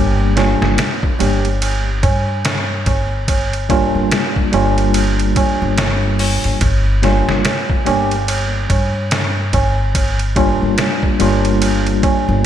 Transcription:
0.00 0.57 G1 medium
0.00 0.32 G3 medium
0.00 0.32 A#3 medium
0.00 0.32 D4 medium
0.00 0.33 G4 medium
0.19 tabla na soft
0.36 0.76 G3 medium
0.36 0.76 A#3 medium
0.36 0.76 D4 medium
0.36 0.77 F4 medium
0.36 snare soft
0.36 ride medium
0.36 tabla na medium
0.62 0.76 G1 medium
0.62 snare soft
0.62 tabla na soft
0.78 snare loud
0.78 ride medium
0.78 tabla na soft
1.03 kick medium
1.03 tabla na soft
1.19 2.00 G1 medium
1.19 1.47 G3 medium
1.19 1.48 A#3 medium
1.19 1.48 D4 medium
1.19 1.48 G4 medium
1.19 ride medium
1.19 tabla na medium
1.45 ride soft
1.45 tabla na soft
1.62 ride medium
1.62 tabla na soft
2.03 2.83 G2 medium
2.03 kick medium
2.03 ride medium
2.03 tabla na medium
2.28 tabla na soft
2.45 snare loud
2.45 ride medium
2.45 tabla na soft
2.70 tabla na soft
2.86 3.90 G1 medium
2.86 kick medium
2.86 ride medium
2.86 tabla na medium
3.12 tabla na soft
3.28 kick loud
3.28 ride medium
3.28 tabla na medium
3.53 ride soft
3.69 4.49 G3 medium
3.69 4.49 A#3 medium
3.69 4.49 D4 medium
3.69 4.50 F4 medium
3.69 kick medium
3.69 ride medium
3.69 tabla na medium
3.95 4.10 G1 medium
3.95 tabla na soft
4.11 snare loud
4.11 ride medium
4.11 tabla na medium
4.36 kick medium
4.36 tabla na soft
4.52 5.34 G1 medium
4.52 6.59 G3 medium
4.52 6.60 A#3 medium
4.52 6.60 D4 medium
4.52 6.61 F4 medium
4.52 ride medium
4.52 tabla na loud
4.78 ride soft
4.78 tabla na soft
4.94 ride medium
4.94 tabla na soft
5.20 ride soft
5.20 tabla na soft
5.36 kick medium
5.36 ride medium
5.36 tabla na medium
5.62 6.40 G1 medium
5.62 tabla na soft
5.78 snare loud
5.78 ride medium
5.78 tabla na medium
6.04 tabla na soft
6.19 open hi-hat medium
6.19 tabla na medium
6.44 6.60 G1 medium
6.44 ride soft
6.44 tabla na soft
6.61 7.23 G1 medium
6.61 kick loud
6.61 ride medium
6.61 tabla na medium
6.87 tabla na soft
7.02 7.42 G3 medium
7.02 7.43 A#3 medium
7.02 7.43 D4 medium
7.02 7.43 F4 medium
7.02 snare soft
7.02 ride medium
7.02 tabla na medium
7.29 7.43 G1 medium
7.29 snare soft
7.29 tabla na soft
7.45 snare loud
7.45 ride medium
7.45 tabla na medium
7.70 kick medium
7.70 tabla na soft
7.86 8.67 G1 medium
7.86 8.14 G3 medium
7.86 8.14 A#3 medium
7.86 8.14 D4 medium
7.86 8.15 G4 medium
7.86 ride medium
7.86 tabla na medium
8.11 ride soft
8.11 tabla na soft
8.28 ride medium
8.28 tabla na medium
8.54 tabla na soft
8.70 9.50 G2 medium
8.70 kick medium
8.70 ride medium
8.70 tabla na medium
8.95 tabla na soft
9.11 snare loud
9.11 ride medium
9.11 tabla na medium
9.38 tabla na soft
9.53 10.57 G1 medium
9.53 kick medium
9.53 ride medium
9.53 tabla na medium
9.79 tabla na soft
9.95 kick loud
9.95 ride medium
9.95 tabla na soft
10.19 ride soft
10.36 11.16 G3 medium
10.36 11.16 A#3 medium
10.36 11.16 D4 medium
10.36 11.16 F4 medium
10.36 kick medium
10.36 ride medium
10.36 tabla na medium
10.62 10.77 G1 medium
10.62 tabla na soft
10.78 snare loud
10.78 ride medium
10.78 tabla na medium
11.03 kick medium
11.03 tabla na soft
11.19 12.00 G1 medium
11.19 12.46 G3 medium
11.19 12.46 A#3 medium
11.19 12.46 D4 medium
11.19 12.46 F4 medium
11.19 ride medium
11.19 tabla na medium
11.45 ride soft
11.45 tabla na soft
11.62 ride medium
11.62 tabla na soft
11.87 ride soft
11.87 tabla na soft
12.03 kick medium
12.03 ride medium
12.03 tabla na medium
12.29 12.46 G1 medium
12.29 tabla na soft

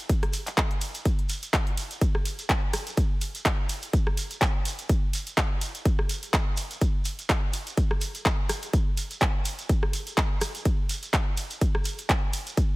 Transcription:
0.09 kick loud
0.09 closed hi-hat medium
0.09 shekere soft
0.23 cross-stick medium
0.23 closed hi-hat soft
0.33 open hi-hat loud
0.33 ride medium
0.33 shekere medium
0.46 clap soft
0.46 closed hi-hat medium
0.46 shekere soft
0.57 kick loud
0.57 clap loud
0.57 closed hi-hat medium
0.57 shekere soft
0.71 closed hi-hat soft
0.81 open hi-hat loud
0.81 ride medium
0.81 shekere medium
0.94 closed hi-hat medium
0.94 shekere medium
1.05 kick loud
1.05 closed hi-hat medium
1.05 shekere soft
1.19 closed hi-hat soft
1.29 open hi-hat loud
1.29 ride medium
1.29 shekere loud
1.42 closed hi-hat medium
1.42 shekere medium
1.53 kick loud
1.53 clap loud
1.53 closed hi-hat medium
1.53 shekere soft
1.67 closed hi-hat soft
1.77 open hi-hat loud
1.77 ride medium
1.77 shekere medium
1.91 closed hi-hat medium
1.91 shekere soft
2.01 kick loud
2.01 closed hi-hat medium
2.01 shekere soft
2.15 cross-stick medium
2.25 open hi-hat loud
2.25 ride medium
2.25 shekere medium
2.39 closed hi-hat medium
2.39 shekere medium
2.49 kick loud
2.49 clap loud
2.49 closed hi-hat medium
2.49 shekere soft
2.73 cross-stick medium
2.73 open hi-hat loud
2.73 ride medium
2.73 shekere medium
2.87 closed hi-hat medium
2.87 shekere medium
2.97 kick loud
2.97 closed hi-hat medium
2.97 shekere soft
3.21 open hi-hat loud
3.21 ride medium
3.21 shekere medium
3.35 closed hi-hat medium
3.35 shekere medium
3.45 kick loud
3.45 clap loud
3.45 closed hi-hat medium
3.69 open hi-hat loud
3.69 ride medium
3.69 shekere medium
3.82 closed hi-hat medium
3.82 shekere medium
3.93 kick loud
3.93 closed hi-hat medium
3.93 shekere soft
4.07 cross-stick medium
4.17 open hi-hat loud
4.17 ride medium
4.17 shekere medium
4.30 closed hi-hat medium
4.30 shekere medium
4.41 kick loud
4.41 clap loud
4.41 closed hi-hat medium
4.41 shekere soft
4.65 open hi-hat loud
4.65 ride medium
4.65 shekere medium
4.79 closed hi-hat medium
4.79 shekere medium
4.89 kick loud
4.89 closed hi-hat medium
4.89 shekere soft
5.13 open hi-hat loud
5.13 ride medium
5.13 shekere loud
5.27 closed hi-hat medium
5.27 shekere medium
5.37 kick loud
5.37 clap loud
5.37 closed hi-hat medium
5.37 shekere soft
5.61 open hi-hat loud
5.61 ride medium
5.61 shekere medium
5.75 closed hi-hat medium
5.75 shekere soft
5.85 kick loud
5.85 closed hi-hat medium
5.85 shekere soft
5.99 cross-stick medium
6.09 open hi-hat loud
6.09 ride medium
6.09 shekere medium
6.23 closed hi-hat medium
6.23 shekere medium
6.33 kick loud
6.33 clap loud
6.33 closed hi-hat medium
6.33 shekere soft
6.57 open hi-hat loud
6.57 ride medium
6.57 shekere medium
6.71 closed hi-hat medium
6.71 shekere medium
6.81 kick loud
6.81 closed hi-hat medium
6.81 shekere soft
7.05 open hi-hat loud
7.05 ride medium
7.05 shekere loud
7.19 closed hi-hat medium
7.19 shekere medium
7.29 kick loud
7.29 clap loud
7.29 closed hi-hat medium
7.29 shekere soft
7.53 open hi-hat loud
7.53 ride medium
7.53 shekere loud
7.67 closed hi-hat medium
7.67 shekere medium
7.77 kick loud
7.77 closed hi-hat medium
7.77 shekere soft
7.91 cross-stick medium
8.01 open hi-hat loud
8.01 ride medium
8.01 shekere medium
8.15 closed hi-hat medium
8.15 shekere medium
8.25 kick loud
8.25 clap loud
8.25 closed hi-hat medium
8.25 shekere soft
8.49 cross-stick medium
8.49 open hi-hat loud
8.49 ride medium
8.49 shekere medium
8.62 closed hi-hat medium
8.62 shekere medium
8.73 kick loud
8.73 closed hi-hat medium
8.73 shekere soft
8.97 open hi-hat loud
8.97 ride medium
8.97 shekere loud
9.11 closed hi-hat medium
9.11 shekere medium
9.20 kick loud
9.20 clap loud
9.20 closed hi-hat medium
9.20 shekere soft
9.45 open hi-hat loud
9.45 ride medium
9.45 shekere medium
9.59 closed hi-hat soft
9.59 shekere soft
9.69 kick loud
9.69 closed hi-hat medium
9.69 shekere soft
9.83 cross-stick medium
9.93 open hi-hat loud
9.93 ride medium
9.93 shekere medium
10.07 closed hi-hat medium
10.07 shekere soft
10.17 kick loud
10.17 clap loud
10.17 closed hi-hat medium
10.17 shekere soft
10.41 cross-stick medium
10.41 open hi-hat loud
10.41 ride medium
10.41 shekere medium
10.55 closed hi-hat medium
10.55 shekere medium
10.65 kick loud
10.65 closed hi-hat medium
10.65 shekere soft
10.89 open hi-hat loud
10.89 ride medium
10.89 shekere loud
11.03 closed hi-hat medium
11.03 shekere medium
11.13 kick loud
11.13 clap loud
11.13 closed hi-hat medium
11.13 shekere soft
11.37 open hi-hat loud
11.37 ride medium
11.37 shekere medium
11.50 closed hi-hat medium
11.50 shekere medium
11.61 kick loud
11.61 closed hi-hat medium
11.61 shekere soft
11.75 cross-stick medium
11.85 open hi-hat loud
11.85 ride medium
11.85 shekere loud
11.98 closed hi-hat medium
11.98 shekere medium
12.09 kick loud
12.09 clap loud
12.09 closed hi-hat medium
12.09 shekere soft
12.33 open hi-hat loud
12.33 ride medium
12.33 shekere medium
12.47 closed hi-hat medium
12.47 shekere medium
12.57 kick loud
12.57 closed hi-hat medium
12.57 shekere soft

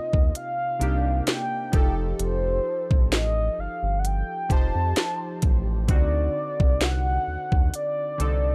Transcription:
0.00 0.79 C3 medium
0.00 0.80 A#3 medium
0.00 1.75 C4 medium
0.00 0.82 D#4 medium
0.00 1.75 F4 medium
0.00 0.35 D#5 loud
0.13 0.32 D#2 loud
0.13 kick medium
0.35 1.24 F5 loud
0.35 closed hi-hat medium
0.79 1.21 C2 loud
0.79 1.72 C3 medium
0.79 1.73 A#3 medium
0.79 1.73 D4 medium
0.79 1.72 D#4 medium
0.79 1.73 G4 medium
0.79 closed hi-hat medium
1.27 1.95 G5 loud
1.27 snare loud
1.27 closed hi-hat medium
1.72 2.14 F1 loud
1.72 3.21 F3 medium
1.72 3.21 D#4 medium
1.72 3.22 G4 medium
1.72 3.22 A4 medium
1.72 kick loud
1.72 closed hi-hat medium
2.19 2.60 F1 loud
2.19 3.09 C5 loud
2.19 closed hi-hat medium
2.91 3.49 A1 medium
2.91 kick medium
3.12 3.61 D#5 loud
3.12 snare loud
3.12 closed hi-hat medium
3.58 3.68 G1 medium
3.58 4.01 F5 loud
3.83 4.23 G1 loud
3.99 4.08 F#5 medium
4.05 4.54 G5 loud
4.05 closed hi-hat medium
4.49 4.72 F1 loud
4.49 5.44 F3 medium
4.49 5.45 D#4 medium
4.49 5.45 G4 medium
4.49 5.46 C5 medium
4.49 5.43 A5 loud
4.49 kick medium
4.49 closed hi-hat medium
4.75 4.94 F2 loud
4.96 snare loud
4.96 closed hi-hat medium
5.42 5.90 A1 loud
5.42 kick medium
5.42 closed hi-hat medium
5.88 6.29 D2 loud
5.88 7.15 D3 medium
5.88 7.16 C4 medium
5.88 7.16 D#4 medium
5.88 7.17 F#4 medium
5.88 6.85 D5 loud
5.88 kick loud
5.88 closed hi-hat medium
6.60 7.19 C2 medium
6.60 kick medium
6.81 7.74 F#5 loud
6.81 snare loud
6.81 closed hi-hat medium
7.28 7.37 D#2 soft
7.52 7.71 D#2 medium
7.52 kick medium
7.74 8.55 D5 loud
7.74 closed hi-hat medium
8.18 8.55 C2 medium
8.18 8.55 D3 medium
8.18 8.55 C4 medium
8.18 8.55 D#4 medium
8.18 8.55 A4 medium
8.18 closed hi-hat medium

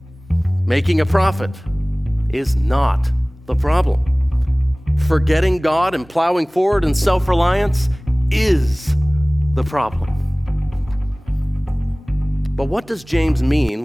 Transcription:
0.30 0.44 E2 medium
0.45 0.83 F#2 medium
0.85 1.09 F#2 medium
1.10 1.24 E2 medium
1.26 1.49 G2 medium
1.66 2.04 G1 medium
2.06 2.29 A1 medium
2.46 3.22 B1 loud
3.51 3.65 C2 medium
3.66 4.04 B1 medium
4.06 4.30 C2 medium
4.31 4.45 B1 medium
4.47 4.70 C2 medium
4.87 5.25 D2 medium
5.26 5.50 C2 medium
6.72 6.86 G1 medium
6.87 7.25 A1 loud
7.27 7.50 A1 loud
7.51 7.66 G1 medium
7.67 7.90 B1 medium
8.07 8.45 B1 loud
8.47 8.71 C2 medium
8.87 9.64 D2 loud
9.92 10.06 E1 loud
10.07 10.45 F#1 loud
10.47 10.71 G1 loud
10.72 10.86 F#1 medium
10.87 11.11 G1 medium
11.28 11.66 G1 loud
11.67 11.91 F#1 loud
12.08 12.70 G1 loud
13.13 13.27 A1 medium
13.28 13.66 B1 medium

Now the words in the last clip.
Making a profit is not the problem. Forgetting God and plowing forward in self reliance is the problem. But what does James mean